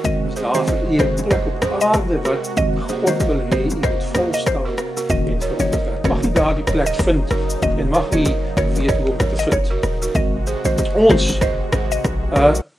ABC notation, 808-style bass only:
X:1
M:4/4
L:1/16
Q:"Swing 16ths" 1/4=95
K:Abmix
V:1 name="808-style bass" clef=bass
z16 | z16 | E,,,3 G,,, z2 E,,,4 E,,,2 G,,,2 G,,,2 | E,,,3 E,,, z2 G,,,4 A,,,2 G,,,2 E,,,2 |
A,,,3 B,,, z2 A,,,4 A,,,2 B,,,2 B,,,2 |]